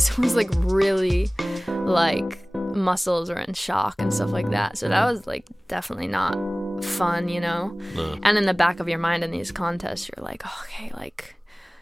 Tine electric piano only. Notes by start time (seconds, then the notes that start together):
0.23 F3 D4 E4 C5
1.39 F3 D4 E4 C5
1.68 G3 C4 E4 B4
2.12 G3 C4 E4 B4
2.54 G3 C4 E4 B4
3.99 A2 G3 C4 D4 B4
4.43 A2 G3 C4 D4 B4
4.85 A2 G3 C4 D4 B4
6.29 G3 D4 F4 B4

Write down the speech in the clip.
So it was like really, like muscles were in shock and stuff like that. So that was like definitely not fun, you know No. and in the back of your mind in these contests you're like okay like